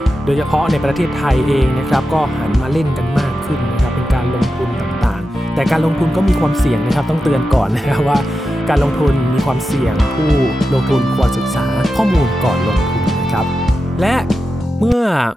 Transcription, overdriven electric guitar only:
0, 0, Header, 1, 2, 480
1, 0, Start_track
1, 0, Tempo, 621118
1, 53, Time_signature, 4, 2, 24, 8
1, 5333, Tempo, 617284
1, 11573, End_track
2, 0, Start_track
2, 0, Title_t, "Overdriven electric guitar"
2, 0, Program_c, 0, 29
2, 45, Note_on_c, 0, 38, 55
2, 284, Note_on_c, 0, 65, 62
2, 523, Note_on_c, 0, 50, 56
2, 762, Note_on_c, 0, 57, 62
2, 1001, Note_off_c, 0, 50, 0
2, 1010, Note_on_c, 0, 50, 58
2, 1240, Note_off_c, 0, 57, 0
2, 1250, Note_on_c, 0, 57, 69
2, 1251, Note_off_c, 0, 38, 0
2, 1478, Note_off_c, 0, 65, 0
2, 1481, Note_on_c, 0, 65, 61
2, 1713, Note_off_c, 0, 50, 0
2, 1722, Note_on_c, 0, 50, 56
2, 1968, Note_on_c, 0, 41, 67
2, 1970, Note_off_c, 0, 50, 0
2, 1974, Note_off_c, 0, 57, 0
2, 2205, Note_off_c, 0, 65, 0
2, 2208, Note_on_c, 0, 65, 60
2, 2453, Note_on_c, 0, 55, 61
2, 2687, Note_on_c, 0, 60, 67
2, 2923, Note_off_c, 0, 55, 0
2, 2933, Note_on_c, 0, 55, 58
2, 3167, Note_off_c, 0, 60, 0
2, 3173, Note_off_c, 0, 41, 0
2, 3176, Note_on_c, 0, 60, 63
2, 3400, Note_off_c, 0, 65, 0
2, 3409, Note_on_c, 0, 65, 67
2, 3640, Note_off_c, 0, 55, 0
2, 3649, Note_on_c, 0, 55, 60
2, 3889, Note_on_c, 0, 46, 64
2, 3893, Note_off_c, 0, 55, 0
2, 3893, Note_off_c, 0, 65, 0
2, 3897, Note_off_c, 0, 60, 0
2, 4136, Note_on_c, 0, 70, 64
2, 4378, Note_on_c, 0, 62, 51
2, 4624, Note_on_c, 0, 65, 57
2, 4845, Note_off_c, 0, 62, 0
2, 4854, Note_on_c, 0, 62, 57
2, 5080, Note_off_c, 0, 65, 0
2, 5090, Note_on_c, 0, 65, 68
2, 5092, Note_off_c, 0, 46, 0
2, 5332, Note_off_c, 0, 70, 0
2, 5341, Note_on_c, 0, 70, 71
2, 5569, Note_off_c, 0, 62, 0
2, 5579, Note_on_c, 0, 62, 56
2, 5814, Note_off_c, 0, 65, 0
2, 5818, Note_off_c, 0, 62, 0
2, 5820, Note_off_c, 0, 70, 0
2, 5820, Note_on_c, 0, 45, 58
2, 6059, Note_on_c, 0, 69, 67
2, 6301, Note_on_c, 0, 60, 55
2, 6544, Note_on_c, 0, 64, 64
2, 6771, Note_off_c, 0, 60, 0
2, 6781, Note_on_c, 0, 60, 63
2, 7015, Note_off_c, 0, 64, 0
2, 7021, Note_off_c, 0, 45, 0
2, 7024, Note_on_c, 0, 64, 60
2, 7256, Note_off_c, 0, 69, 0
2, 7265, Note_on_c, 0, 69, 64
2, 7504, Note_off_c, 0, 60, 0
2, 7513, Note_on_c, 0, 60, 58
2, 7735, Note_on_c, 0, 48, 78
2, 7738, Note_off_c, 0, 60, 0
2, 7739, Note_on_c, 0, 55, 71
2, 7740, Note_off_c, 0, 64, 0
2, 7743, Note_off_c, 0, 69, 0
2, 7748, Note_on_c, 0, 60, 84
2, 7749, Note_on_c, 0, 64, 77
2, 7751, Note_on_c, 0, 67, 84
2, 7758, Note_on_c, 0, 72, 79
2, 9401, Note_off_c, 0, 48, 0
2, 9405, Note_off_c, 0, 55, 0
2, 9408, Note_on_c, 0, 41, 78
2, 9410, Note_off_c, 0, 60, 0
2, 9410, Note_off_c, 0, 64, 0
2, 9410, Note_on_c, 0, 48, 68
2, 9411, Note_off_c, 0, 67, 0
2, 9413, Note_on_c, 0, 53, 77
2, 9417, Note_on_c, 0, 57, 70
2, 9420, Note_off_c, 0, 72, 0
2, 9422, Note_on_c, 0, 60, 79
2, 9423, Note_on_c, 0, 65, 91
2, 11315, Note_off_c, 0, 41, 0
2, 11316, Note_off_c, 0, 48, 0
2, 11318, Note_off_c, 0, 53, 0
2, 11320, Note_off_c, 0, 57, 0
2, 11323, Note_off_c, 0, 65, 0
2, 11573, Note_off_c, 0, 60, 0
2, 11573, End_track
0, 0, End_of_file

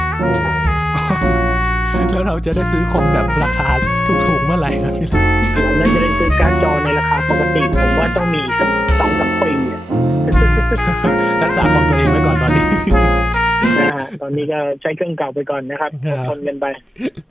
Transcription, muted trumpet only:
0, 0, Header, 1, 2, 480
1, 0, Start_track
1, 0, Key_signature, -5, "minor"
1, 0, Tempo, 432900
1, 1341, Time_signature, 3, 2, 24, 8
1, 15410, End_track
2, 0, Start_track
2, 0, Title_t, "Muted trumpet"
2, 0, Program_c, 0, 59
2, 0, Note_on_c, 0, 66, 83
2, 144, Note_on_c, 0, 69, 65
2, 161, Note_off_c, 0, 66, 0
2, 257, Note_on_c, 0, 70, 89
2, 273, Note_off_c, 0, 69, 0
2, 746, Note_on_c, 0, 68, 86
2, 763, Note_off_c, 0, 70, 0
2, 1216, Note_on_c, 0, 66, 89
2, 1233, Note_off_c, 0, 68, 0
2, 2646, Note_off_c, 0, 66, 0
2, 2836, Note_on_c, 0, 65, 84
2, 3309, Note_on_c, 0, 68, 81
2, 3326, Note_off_c, 0, 65, 0
2, 3614, Note_off_c, 0, 68, 0
2, 3638, Note_on_c, 0, 70, 84
2, 3803, Note_on_c, 0, 72, 96
2, 3820, Note_off_c, 0, 70, 0
2, 4288, Note_on_c, 0, 73, 101
2, 4305, Note_off_c, 0, 72, 0
2, 5222, Note_off_c, 0, 73, 0
2, 5696, Note_on_c, 0, 69, 92
2, 6134, Note_off_c, 0, 69, 0
2, 6165, Note_on_c, 0, 72, 89
2, 6494, Note_on_c, 0, 73, 101
2, 6511, Note_off_c, 0, 72, 0
2, 6969, Note_off_c, 0, 73, 0
2, 6982, Note_on_c, 0, 75, 96
2, 7141, Note_on_c, 0, 66, 93
2, 7157, Note_off_c, 0, 75, 0
2, 7607, Note_on_c, 0, 70, 89
2, 7624, Note_off_c, 0, 66, 0
2, 7954, Note_on_c, 0, 72, 94
2, 7971, Note_off_c, 0, 70, 0
2, 8420, Note_off_c, 0, 72, 0
2, 8431, Note_on_c, 0, 73, 88
2, 8495, Note_off_c, 0, 73, 0
2, 8608, Note_on_c, 0, 65, 89
2, 9086, Note_on_c, 0, 68, 82
2, 9102, Note_off_c, 0, 65, 0
2, 9388, Note_off_c, 0, 68, 0
2, 9403, Note_on_c, 0, 70, 93
2, 9885, Note_on_c, 0, 69, 88
2, 9902, Note_off_c, 0, 70, 0
2, 10978, Note_off_c, 0, 69, 0
2, 11470, Note_on_c, 0, 65, 88
2, 11900, Note_off_c, 0, 65, 0
2, 11949, Note_on_c, 0, 68, 84
2, 12277, Note_on_c, 0, 70, 93
2, 12293, Note_off_c, 0, 68, 0
2, 12747, Note_on_c, 0, 72, 93
2, 12763, Note_off_c, 0, 70, 0
2, 12887, Note_off_c, 0, 72, 0
2, 12909, Note_on_c, 0, 70, 95
2, 13226, Note_on_c, 0, 68, 83
2, 13242, Note_off_c, 0, 70, 0
2, 13383, Note_on_c, 0, 66, 91
2, 13399, Note_off_c, 0, 68, 0
2, 13703, Note_on_c, 0, 65, 84
2, 13719, Note_off_c, 0, 66, 0
2, 13843, Note_off_c, 0, 65, 0
2, 13857, Note_on_c, 0, 63, 84
2, 14217, Note_off_c, 0, 63, 0
2, 14346, Note_on_c, 0, 68, 96
2, 14772, Note_off_c, 0, 68, 0
2, 14794, Note_on_c, 0, 70, 101
2, 15124, Note_on_c, 0, 72, 103
2, 15141, Note_off_c, 0, 70, 0
2, 15410, Note_off_c, 0, 72, 0
2, 15410, End_track
0, 0, End_of_file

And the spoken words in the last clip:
โอ้ก็แล้วเราจะได้ซื้อคอมแบบราคาถูกๆเมื่อไหร่ครับพี่หลามเราน่าจะได้ซื้อการ์ดจอในราคาปกติ ผมว่าต้องมีสัก สองสามปีอะอืมรักษาคอมตัวเองไว้ก่อนตอนนี้นะฮะตอนนี้ก็ใช้เครื่องเก่าไปก่อนนะครับครับทนกันไป